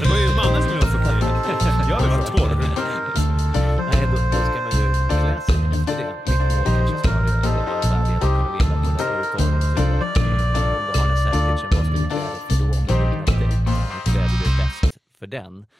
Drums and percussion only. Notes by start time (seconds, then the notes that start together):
0.04 crash
0.27 closed hi-hat
0.43 closed hi-hat
0.68 closed hi-hat
0.81 kick, cross-stick, closed hi-hat
1.05 closed hi-hat
1.21 closed hi-hat
1.43 closed hi-hat
1.60 closed hi-hat
1.83 closed hi-hat
1.99 closed hi-hat
2.21 closed hi-hat
2.37 kick, cross-stick, closed hi-hat
2.62 closed hi-hat
2.76 closed hi-hat
3.15 closed hi-hat
3.38 closed hi-hat
3.54 closed hi-hat
3.92 kick, cross-stick, closed hi-hat
4.16 closed hi-hat
4.32 closed hi-hat
4.71 closed hi-hat
4.94 closed hi-hat
5.10 closed hi-hat
5.49 kick, cross-stick, closed hi-hat
5.73 closed hi-hat
5.87 closed hi-hat
6.26 closed hi-hat
6.50 closed hi-hat
6.66 closed hi-hat
7.03 kick, cross-stick, closed hi-hat
7.27 closed hi-hat
7.43 closed hi-hat
7.82 closed hi-hat
8.05 closed hi-hat
8.21 closed hi-hat
8.60 kick, cross-stick, closed hi-hat
8.84 closed hi-hat
8.98 closed hi-hat
9.23 closed hi-hat
9.38 closed hi-hat
9.61 closed hi-hat
9.77 closed hi-hat
10.15 kick, cross-stick, closed hi-hat
10.39 closed hi-hat
10.55 closed hi-hat
10.94 cross-stick, closed hi-hat
11.17 closed hi-hat
11.33 closed hi-hat
11.72 kick, cross-stick, closed hi-hat
11.96 closed hi-hat
12.10 open hi-hat
12.35 closed hi-hat
12.50 closed hi-hat
12.73 closed hi-hat
12.88 closed hi-hat
13.27 kick, cross-stick, closed hi-hat
13.51 closed hi-hat
13.67 open hi-hat
14.06 closed hi-hat
14.28 closed hi-hat
14.45 closed hi-hat
14.83 kick, cross-stick, closed hi-hat